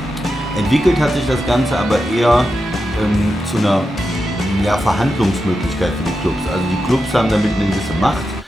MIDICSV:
0, 0, Header, 1, 5, 480
1, 0, Start_track
1, 0, Tempo, 415512
1, 751, Time_signature, 4, 2, 24, 8
1, 9743, End_track
2, 0, Start_track
2, 0, Title_t, "Lead electric guitar"
2, 0, Program_c, 0, 29
2, 293, Note_on_c, 0, 83, 104
2, 748, Note_off_c, 0, 83, 0
2, 765, Note_on_c, 0, 81, 87
2, 991, Note_off_c, 0, 81, 0
2, 1001, Note_on_c, 0, 78, 90
2, 1228, Note_off_c, 0, 78, 0
2, 1256, Note_on_c, 0, 74, 93
2, 1476, Note_off_c, 0, 74, 0
2, 1499, Note_on_c, 0, 76, 80
2, 1717, Note_off_c, 0, 76, 0
2, 1730, Note_on_c, 0, 74, 100
2, 1953, Note_off_c, 0, 74, 0
2, 1973, Note_on_c, 0, 71, 86
2, 2194, Note_off_c, 0, 71, 0
2, 2208, Note_on_c, 0, 66, 98
2, 2431, Note_off_c, 0, 66, 0
2, 2451, Note_on_c, 0, 69, 93
2, 2672, Note_off_c, 0, 69, 0
2, 2696, Note_on_c, 0, 66, 85
2, 2915, Note_off_c, 0, 66, 0
2, 2931, Note_on_c, 0, 64, 84
2, 3146, Note_off_c, 0, 64, 0
2, 3160, Note_on_c, 0, 64, 99
2, 3619, Note_off_c, 0, 64, 0
2, 4604, Note_on_c, 0, 76, 92
2, 4750, Note_off_c, 0, 76, 0
2, 4762, Note_on_c, 0, 69, 82
2, 4909, Note_off_c, 0, 69, 0
2, 4928, Note_on_c, 0, 76, 75
2, 5072, Note_off_c, 0, 76, 0
2, 5079, Note_on_c, 0, 69, 85
2, 5222, Note_off_c, 0, 69, 0
2, 5236, Note_on_c, 0, 69, 91
2, 6628, Note_off_c, 0, 69, 0
2, 7007, Note_on_c, 0, 81, 115
2, 7929, Note_off_c, 0, 81, 0
2, 7978, Note_on_c, 0, 76, 94
2, 8196, Note_off_c, 0, 76, 0
2, 8219, Note_on_c, 0, 78, 104
2, 8437, Note_off_c, 0, 78, 0
2, 8464, Note_on_c, 0, 76, 101
2, 9378, Note_off_c, 0, 76, 0
2, 9743, End_track
3, 0, Start_track
3, 0, Title_t, "Distorted electric guitar"
3, 0, Program_c, 1, 30
3, 0, Note_on_c, 1, 40, 92
3, 0, Note_on_c, 1, 50, 88
3, 221, Note_off_c, 1, 40, 0
3, 226, Note_off_c, 1, 50, 0
3, 272, Note_on_c, 1, 40, 80
3, 272, Note_on_c, 1, 49, 97
3, 487, Note_off_c, 1, 49, 0
3, 488, Note_off_c, 1, 40, 0
3, 516, Note_on_c, 1, 40, 77
3, 522, Note_on_c, 1, 49, 80
3, 729, Note_off_c, 1, 40, 0
3, 732, Note_off_c, 1, 49, 0
3, 743, Note_on_c, 1, 50, 83
3, 746, Note_on_c, 1, 57, 86
3, 1178, Note_off_c, 1, 50, 0
3, 1180, Note_off_c, 1, 57, 0
3, 1235, Note_on_c, 1, 50, 92
3, 1237, Note_on_c, 1, 59, 90
3, 1448, Note_off_c, 1, 50, 0
3, 1449, Note_off_c, 1, 59, 0
3, 1465, Note_on_c, 1, 50, 77
3, 1474, Note_on_c, 1, 59, 88
3, 1683, Note_off_c, 1, 50, 0
3, 1688, Note_off_c, 1, 59, 0
3, 1712, Note_on_c, 1, 50, 85
3, 1715, Note_on_c, 1, 60, 102
3, 2142, Note_off_c, 1, 50, 0
3, 2144, Note_off_c, 1, 60, 0
3, 2183, Note_on_c, 1, 50, 75
3, 2191, Note_on_c, 1, 59, 96
3, 2401, Note_off_c, 1, 50, 0
3, 2406, Note_off_c, 1, 59, 0
3, 2425, Note_on_c, 1, 50, 78
3, 2426, Note_on_c, 1, 59, 80
3, 2642, Note_off_c, 1, 50, 0
3, 2643, Note_off_c, 1, 59, 0
3, 2651, Note_on_c, 1, 45, 90
3, 2661, Note_on_c, 1, 52, 92
3, 3091, Note_off_c, 1, 45, 0
3, 3096, Note_off_c, 1, 52, 0
3, 3134, Note_on_c, 1, 45, 89
3, 3141, Note_on_c, 1, 54, 92
3, 3356, Note_off_c, 1, 45, 0
3, 3359, Note_off_c, 1, 54, 0
3, 3377, Note_on_c, 1, 45, 86
3, 3382, Note_on_c, 1, 54, 84
3, 3598, Note_off_c, 1, 45, 0
3, 3600, Note_off_c, 1, 54, 0
3, 3622, Note_on_c, 1, 40, 76
3, 3630, Note_on_c, 1, 47, 87
3, 4056, Note_off_c, 1, 40, 0
3, 4060, Note_off_c, 1, 47, 0
3, 4103, Note_on_c, 1, 40, 83
3, 4112, Note_on_c, 1, 49, 90
3, 4320, Note_off_c, 1, 40, 0
3, 4324, Note_off_c, 1, 49, 0
3, 4340, Note_on_c, 1, 40, 76
3, 4344, Note_on_c, 1, 49, 87
3, 4559, Note_off_c, 1, 40, 0
3, 4561, Note_off_c, 1, 49, 0
3, 4575, Note_on_c, 1, 45, 79
3, 4586, Note_on_c, 1, 52, 84
3, 5012, Note_off_c, 1, 45, 0
3, 5017, Note_off_c, 1, 52, 0
3, 5062, Note_on_c, 1, 45, 76
3, 5066, Note_on_c, 1, 54, 96
3, 5279, Note_off_c, 1, 45, 0
3, 5281, Note_off_c, 1, 54, 0
3, 5293, Note_on_c, 1, 45, 72
3, 5302, Note_on_c, 1, 54, 75
3, 5515, Note_off_c, 1, 45, 0
3, 5520, Note_off_c, 1, 54, 0
3, 5535, Note_on_c, 1, 45, 80
3, 5540, Note_on_c, 1, 55, 80
3, 5972, Note_off_c, 1, 45, 0
3, 5975, Note_off_c, 1, 55, 0
3, 6010, Note_on_c, 1, 45, 78
3, 6020, Note_on_c, 1, 54, 94
3, 6234, Note_off_c, 1, 45, 0
3, 6239, Note_off_c, 1, 54, 0
3, 6253, Note_on_c, 1, 45, 67
3, 6257, Note_on_c, 1, 54, 85
3, 6476, Note_off_c, 1, 45, 0
3, 6478, Note_off_c, 1, 54, 0
3, 6493, Note_on_c, 1, 50, 73
3, 6500, Note_on_c, 1, 57, 90
3, 6932, Note_off_c, 1, 50, 0
3, 6935, Note_off_c, 1, 57, 0
3, 6977, Note_on_c, 1, 50, 82
3, 6989, Note_on_c, 1, 59, 87
3, 7198, Note_off_c, 1, 50, 0
3, 7204, Note_off_c, 1, 59, 0
3, 7215, Note_on_c, 1, 50, 72
3, 7220, Note_on_c, 1, 59, 82
3, 7437, Note_off_c, 1, 50, 0
3, 7439, Note_off_c, 1, 59, 0
3, 7464, Note_on_c, 1, 50, 82
3, 7467, Note_on_c, 1, 60, 90
3, 7898, Note_off_c, 1, 50, 0
3, 7899, Note_off_c, 1, 60, 0
3, 7931, Note_on_c, 1, 50, 75
3, 7938, Note_on_c, 1, 59, 86
3, 8155, Note_off_c, 1, 50, 0
3, 8159, Note_off_c, 1, 59, 0
3, 8176, Note_on_c, 1, 50, 69
3, 8178, Note_on_c, 1, 59, 82
3, 8398, Note_off_c, 1, 50, 0
3, 8399, Note_off_c, 1, 59, 0
3, 8415, Note_on_c, 1, 45, 91
3, 8417, Note_on_c, 1, 52, 97
3, 8854, Note_off_c, 1, 45, 0
3, 8855, Note_off_c, 1, 52, 0
3, 8895, Note_on_c, 1, 45, 80
3, 8903, Note_on_c, 1, 54, 100
3, 9115, Note_off_c, 1, 54, 0
3, 9118, Note_off_c, 1, 45, 0
3, 9129, Note_on_c, 1, 45, 77
3, 9129, Note_on_c, 1, 54, 89
3, 9348, Note_off_c, 1, 45, 0
3, 9355, Note_off_c, 1, 54, 0
3, 9362, Note_on_c, 1, 45, 80
3, 9373, Note_on_c, 1, 55, 94
3, 9743, Note_off_c, 1, 45, 0
3, 9743, Note_off_c, 1, 55, 0
3, 9743, End_track
4, 0, Start_track
4, 0, Title_t, "FM bass"
4, 0, Program_c, 2, 39
4, 0, Note_on_c, 2, 31, 86
4, 254, Note_off_c, 2, 31, 0
4, 260, Note_on_c, 2, 32, 104
4, 731, Note_off_c, 2, 32, 0
4, 756, Note_on_c, 2, 33, 86
4, 1219, Note_off_c, 2, 33, 0
4, 1228, Note_on_c, 2, 35, 101
4, 1694, Note_off_c, 2, 35, 0
4, 1712, Note_on_c, 2, 36, 94
4, 2176, Note_off_c, 2, 36, 0
4, 2184, Note_on_c, 2, 38, 97
4, 2409, Note_off_c, 2, 38, 0
4, 2674, Note_on_c, 2, 37, 93
4, 2894, Note_off_c, 2, 37, 0
4, 3144, Note_on_c, 2, 36, 91
4, 3610, Note_off_c, 2, 36, 0
4, 3630, Note_on_c, 2, 40, 91
4, 4093, Note_off_c, 2, 40, 0
4, 4101, Note_on_c, 2, 44, 92
4, 4326, Note_off_c, 2, 44, 0
4, 4338, Note_on_c, 2, 44, 39
4, 4460, Note_off_c, 2, 44, 0
4, 4586, Note_on_c, 2, 45, 85
4, 5051, Note_off_c, 2, 45, 0
4, 5057, Note_on_c, 2, 38, 89
4, 5527, Note_off_c, 2, 38, 0
4, 5547, Note_on_c, 2, 37, 89
4, 6009, Note_off_c, 2, 37, 0
4, 6016, Note_on_c, 2, 36, 94
4, 6244, Note_off_c, 2, 36, 0
4, 6507, Note_on_c, 2, 38, 88
4, 6966, Note_off_c, 2, 38, 0
4, 6973, Note_on_c, 2, 31, 91
4, 7445, Note_off_c, 2, 31, 0
4, 7470, Note_on_c, 2, 33, 89
4, 7935, Note_off_c, 2, 33, 0
4, 7941, Note_on_c, 2, 35, 94
4, 8410, Note_off_c, 2, 35, 0
4, 8429, Note_on_c, 2, 33, 89
4, 8894, Note_off_c, 2, 33, 0
4, 8901, Note_on_c, 2, 37, 98
4, 9371, Note_off_c, 2, 37, 0
4, 9390, Note_on_c, 2, 36, 89
4, 9743, Note_off_c, 2, 36, 0
4, 9743, End_track
5, 0, Start_track
5, 0, Title_t, "Drums"
5, 272, Note_on_c, 9, 46, 56
5, 285, Note_on_c, 9, 38, 110
5, 388, Note_off_c, 9, 46, 0
5, 401, Note_off_c, 9, 38, 0
5, 753, Note_on_c, 9, 36, 108
5, 756, Note_on_c, 9, 46, 58
5, 868, Note_off_c, 9, 36, 0
5, 872, Note_off_c, 9, 46, 0
5, 994, Note_on_c, 9, 36, 90
5, 1110, Note_off_c, 9, 36, 0
5, 1233, Note_on_c, 9, 46, 55
5, 1246, Note_on_c, 9, 38, 110
5, 1349, Note_off_c, 9, 46, 0
5, 1362, Note_off_c, 9, 38, 0
5, 1472, Note_on_c, 9, 36, 94
5, 1588, Note_off_c, 9, 36, 0
5, 1593, Note_on_c, 9, 36, 82
5, 1708, Note_off_c, 9, 36, 0
5, 1713, Note_on_c, 9, 36, 107
5, 1720, Note_on_c, 9, 46, 63
5, 1829, Note_off_c, 9, 36, 0
5, 1836, Note_off_c, 9, 46, 0
5, 2194, Note_on_c, 9, 46, 64
5, 2207, Note_on_c, 9, 38, 108
5, 2309, Note_off_c, 9, 46, 0
5, 2322, Note_off_c, 9, 38, 0
5, 2672, Note_on_c, 9, 36, 113
5, 2675, Note_on_c, 9, 46, 66
5, 2787, Note_off_c, 9, 36, 0
5, 2791, Note_off_c, 9, 46, 0
5, 2913, Note_on_c, 9, 36, 86
5, 3029, Note_off_c, 9, 36, 0
5, 3151, Note_on_c, 9, 46, 59
5, 3164, Note_on_c, 9, 38, 115
5, 3267, Note_off_c, 9, 46, 0
5, 3280, Note_off_c, 9, 38, 0
5, 3392, Note_on_c, 9, 36, 90
5, 3507, Note_off_c, 9, 36, 0
5, 3631, Note_on_c, 9, 36, 110
5, 3631, Note_on_c, 9, 46, 62
5, 3746, Note_off_c, 9, 36, 0
5, 3746, Note_off_c, 9, 46, 0
5, 4110, Note_on_c, 9, 46, 55
5, 4123, Note_on_c, 9, 38, 118
5, 4226, Note_off_c, 9, 46, 0
5, 4238, Note_off_c, 9, 38, 0
5, 4590, Note_on_c, 9, 36, 110
5, 4592, Note_on_c, 9, 49, 121
5, 4706, Note_off_c, 9, 36, 0
5, 4707, Note_off_c, 9, 49, 0
5, 4829, Note_on_c, 9, 36, 88
5, 4944, Note_off_c, 9, 36, 0
5, 5067, Note_on_c, 9, 46, 58
5, 5080, Note_on_c, 9, 38, 104
5, 5183, Note_off_c, 9, 46, 0
5, 5195, Note_off_c, 9, 38, 0
5, 5308, Note_on_c, 9, 36, 86
5, 5424, Note_off_c, 9, 36, 0
5, 5428, Note_on_c, 9, 36, 77
5, 5543, Note_off_c, 9, 36, 0
5, 5548, Note_on_c, 9, 36, 90
5, 5552, Note_on_c, 9, 46, 65
5, 5664, Note_off_c, 9, 36, 0
5, 5668, Note_off_c, 9, 46, 0
5, 6032, Note_on_c, 9, 46, 62
5, 6045, Note_on_c, 9, 38, 106
5, 6148, Note_off_c, 9, 46, 0
5, 6160, Note_off_c, 9, 38, 0
5, 6505, Note_on_c, 9, 46, 65
5, 6507, Note_on_c, 9, 36, 106
5, 6620, Note_off_c, 9, 46, 0
5, 6622, Note_off_c, 9, 36, 0
5, 6747, Note_on_c, 9, 36, 84
5, 6862, Note_off_c, 9, 36, 0
5, 6988, Note_on_c, 9, 46, 59
5, 7001, Note_on_c, 9, 38, 111
5, 7104, Note_off_c, 9, 46, 0
5, 7116, Note_off_c, 9, 38, 0
5, 7226, Note_on_c, 9, 36, 80
5, 7342, Note_off_c, 9, 36, 0
5, 7466, Note_on_c, 9, 46, 58
5, 7467, Note_on_c, 9, 36, 114
5, 7582, Note_off_c, 9, 46, 0
5, 7583, Note_off_c, 9, 36, 0
5, 7950, Note_on_c, 9, 46, 53
5, 7962, Note_on_c, 9, 38, 107
5, 8065, Note_off_c, 9, 46, 0
5, 8078, Note_off_c, 9, 38, 0
5, 8428, Note_on_c, 9, 36, 107
5, 8430, Note_on_c, 9, 57, 93
5, 8544, Note_off_c, 9, 36, 0
5, 8545, Note_off_c, 9, 57, 0
5, 8669, Note_on_c, 9, 36, 88
5, 8784, Note_off_c, 9, 36, 0
5, 8909, Note_on_c, 9, 46, 56
5, 8922, Note_on_c, 9, 38, 113
5, 9025, Note_off_c, 9, 46, 0
5, 9037, Note_off_c, 9, 38, 0
5, 9149, Note_on_c, 9, 36, 88
5, 9265, Note_off_c, 9, 36, 0
5, 9270, Note_on_c, 9, 36, 82
5, 9385, Note_off_c, 9, 36, 0
5, 9391, Note_on_c, 9, 36, 96
5, 9392, Note_on_c, 9, 46, 62
5, 9506, Note_off_c, 9, 36, 0
5, 9508, Note_off_c, 9, 46, 0
5, 9743, End_track
0, 0, End_of_file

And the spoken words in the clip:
Entwickelt hat sich das Ganze aber eher ähm, zu einer mm, ja, Verhandlungsmöglichkeit für die Clubs. Also die Clubs haben damit eine gewisse Macht,